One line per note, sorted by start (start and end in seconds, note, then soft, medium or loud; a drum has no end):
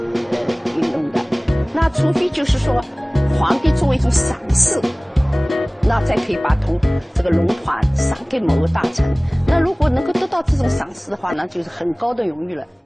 0.15 snare medium
0.32 snare medium
0.48 snare medium
0.65 snare medium
0.82 snare medium
1.15 snare medium
1.32 snare loud
1.48 1.61 C#2 medium
1.48 1.61 E4 medium
1.48 1.62 F#4 medium
1.48 1.62 B4 medium
1.48 1.62 D#5 medium
1.48 kick loud
1.48 closed hi-hat medium
1.64 muted clean electric guitar stroke soft
1.64 snare soft
1.82 muted clean electric guitar stroke soft
1.82 muted fingered electric bass stroke soft
1.82 kick medium
1.82 closed hi-hat medium
1.98 2.11 C#3 medium
1.98 2.10 E4 soft
1.98 2.09 F#4 soft
1.98 2.09 B4 medium
1.98 2.09 D#5 medium
1.98 closed hi-hat soft
2.15 muted clean electric guitar stroke soft
2.15 snare medium
2.15 closed hi-hat medium
2.32 muted fingered electric bass stroke soft
2.32 muted clean electric guitar stroke soft
2.49 2.75 G#1 medium
2.49 kick medium
2.49 closed hi-hat medium
2.64 2.79 E4 medium
2.64 2.79 F#4 medium
2.64 2.79 B4 medium
2.64 2.78 D#5 medium
2.64 closed hi-hat soft
2.82 muted clean electric guitar stroke soft
2.82 closed hi-hat medium
2.98 muted clean electric guitar stroke soft
3.14 3.42 C#2 medium
3.14 3.25 E4 soft
3.14 3.26 F#4 medium
3.14 3.26 B4 medium
3.14 3.26 D#5 medium
3.14 closed hi-hat medium
3.30 3.42 E4 soft
3.30 3.42 F#4 soft
3.30 3.42 B4 medium
3.30 3.42 D#5 medium
3.30 closed hi-hat soft
3.48 muted clean electric guitar stroke soft
3.48 snare loud
3.48 closed hi-hat medium
3.65 3.79 B1 medium
3.65 3.80 E4 medium
3.65 3.80 F#4 medium
3.65 3.79 B4 medium
3.65 3.79 D#5 medium
3.65 kick medium
3.82 3.95 B1 medium
3.82 muted clean electric guitar stroke soft
3.82 closed hi-hat medium
3.99 4.16 C2 medium
3.99 muted clean electric guitar stroke soft
3.99 closed hi-hat medium
4.15 4.29 C#2 medium
4.15 4.29 E4 medium
4.15 4.29 F#4 medium
4.15 4.30 B4 medium
4.15 4.30 D#5 loud
4.15 kick loud
4.15 closed hi-hat medium
4.33 muted clean electric guitar stroke soft
4.49 4.62 B1 medium
4.49 muted clean electric guitar stroke soft
4.49 kick medium
4.49 closed hi-hat medium
4.66 4.77 E4 medium
4.66 4.77 F#4 soft
4.66 4.76 B4 medium
4.66 4.76 D#5 medium
4.66 closed hi-hat soft
4.82 muted clean electric guitar stroke soft
4.82 snare medium
4.82 closed hi-hat medium
4.99 muted clean electric guitar stroke soft
4.99 closed hi-hat soft
5.16 5.43 C#2 medium
5.16 kick medium
5.16 closed hi-hat medium
5.32 5.47 E4 medium
5.32 5.47 F#4 medium
5.32 5.46 B4 medium
5.32 5.46 D#5 medium
5.32 closed hi-hat medium
5.49 5.63 E4 medium
5.49 5.63 F#4 medium
5.49 5.64 B4 medium
5.49 5.64 D#5 loud
5.49 closed hi-hat medium
5.66 muted fingered electric bass stroke soft
5.66 closed hi-hat soft
5.83 6.09 G#1 medium
5.83 muted clean electric guitar stroke soft
5.83 kick medium
5.83 closed hi-hat medium
6.00 6.11 E4 soft
6.00 6.10 F#4 medium
6.00 6.10 B4 medium
6.00 6.10 D#5 medium
6.00 closed hi-hat soft
6.17 muted clean electric guitar stroke soft
6.17 snare loud
6.17 closed hi-hat medium
6.32 6.47 E4 medium
6.32 6.47 F#4 medium
6.32 6.47 B4 medium
6.32 6.46 D#5 medium
6.32 muted fingered electric bass stroke soft
6.32 closed hi-hat soft
6.50 6.76 G#1 medium
6.50 muted clean electric guitar stroke soft
6.50 kick medium
6.50 closed hi-hat medium
6.66 muted clean electric guitar stroke soft
6.66 closed hi-hat medium
6.83 6.96 F#1 loud
6.83 6.97 C#4 medium
6.83 6.97 G#4 medium
6.83 6.97 A#4 medium
6.83 6.97 E5 medium
6.83 kick loud
6.83 closed hi-hat medium
7.00 muted clean electric guitar stroke soft
7.00 snare soft
7.15 muted clean electric guitar stroke soft
7.15 muted fingered electric bass stroke soft
7.15 kick medium
7.15 closed hi-hat medium
7.32 7.45 F#2 medium
7.32 7.44 C#4 soft
7.32 7.43 G#4 medium
7.32 7.43 A#4 medium
7.32 7.43 E5 medium
7.32 closed hi-hat soft
7.48 muted clean electric guitar stroke soft
7.48 snare medium
7.48 closed hi-hat medium
7.65 muted fingered electric bass stroke soft
7.65 muted clean electric guitar stroke soft
7.65 closed hi-hat soft
7.82 8.09 C#2 medium
7.82 kick medium
7.82 closed hi-hat medium
7.99 8.13 C#4 medium
7.99 8.13 G#4 medium
7.99 8.13 A#4 medium
7.99 8.12 E5 medium
7.99 closed hi-hat soft
8.15 muted clean electric guitar stroke soft
8.15 closed hi-hat medium
8.47 8.75 E2 medium
8.47 8.59 C#4 medium
8.47 8.59 G#4 medium
8.47 8.59 A#4 medium
8.47 8.60 E5 medium
8.47 closed hi-hat medium
8.65 muted clean electric guitar stroke soft
8.65 closed hi-hat soft
8.81 muted clean electric guitar stroke soft
8.81 snare loud
8.81 closed hi-hat medium
8.98 9.12 C#2 medium
8.98 9.13 C#4 medium
8.98 9.12 G#4 medium
8.98 9.12 A#4 medium
8.98 9.12 E5 medium
8.98 kick medium
8.98 closed hi-hat soft
9.15 9.29 E1 medium
9.15 muted clean electric guitar stroke soft
9.15 closed hi-hat medium
9.31 9.45 F1 medium
9.31 muted clean electric guitar stroke soft
9.31 closed hi-hat medium
9.47 9.62 F#1 loud
9.47 9.62 C#4 medium
9.47 9.62 G#4 medium
9.47 9.62 A#4 medium
9.47 9.63 E5 medium
9.47 kick loud
9.47 closed hi-hat medium
9.64 muted clean electric guitar stroke soft
9.64 snare soft
9.64 closed hi-hat soft
9.80 9.95 E1 medium
9.80 muted clean electric guitar stroke soft
9.80 kick medium
9.80 closed hi-hat medium
9.97 10.09 C#4 soft
9.97 10.09 G#4 soft
9.97 10.09 A#4 medium
9.97 10.08 E5 medium
9.97 closed hi-hat soft
10.14 muted clean electric guitar stroke soft
10.14 snare medium
10.14 closed hi-hat medium
10.31 muted clean electric guitar stroke soft
10.31 closed hi-hat soft
10.47 10.75 F#1 medium
10.47 kick medium
10.47 closed hi-hat medium
10.64 10.79 C#4 medium
10.64 10.80 G#4 medium
10.64 10.80 A#4 medium
10.64 10.80 E5 medium
10.64 closed hi-hat medium
10.80 muted clean electric guitar stroke soft
10.97 muted clean electric guitar stroke soft
11.30 11.33 E5 medium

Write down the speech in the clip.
呃用的，那除非就是说，皇帝作为一种赏赐，那再可以把铜这个龙团赏给某个大臣。那如果能够得到这种赏赐的话，那就是很高的荣誉了。